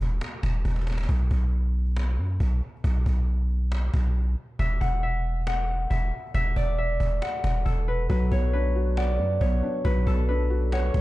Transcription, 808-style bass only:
0.00 E1
0.43 E1
0.65 E1
1.09 B1
1.31 B1
2.18 F#2
2.40 B1
2.84 B1
3.06 B1
3.94 B1
4.59 E1
4.81 E1
5.91 E1
6.34 E1
6.56 E1
7.00 E1
7.44 E1
7.66 E1
8.10 B1
8.32 B1
9.19 F#2
9.41 B1
9.85 B1
10.07 B1
10.94 B1

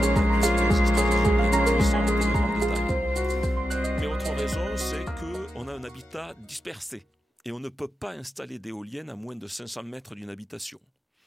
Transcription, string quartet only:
Already playing: A#3 D#4 F4 C5 C#5 F5
2.89 C4
3.25 G3
3.70 D#5
5.07 D#4
5.33 F5 F#5
5.52 A#4

